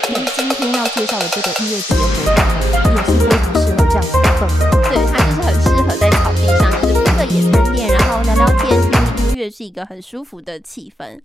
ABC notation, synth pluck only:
X:1
M:4/4
L:1/8
Q:1/4=128
K:Ab
V:1 name="Synth pluck"
[B,Ad] z [B,Ad]2 [B,Ec]3 z | [A,EGc]3 z2 [A,EGc]2 [B,EGe]- | [B,EGe]2 z3 [B,EGe]2 z | [CFAe]3 z2 [CFAe]2 z |
[B,FAd]3 z2 [B,FAd]2 z |]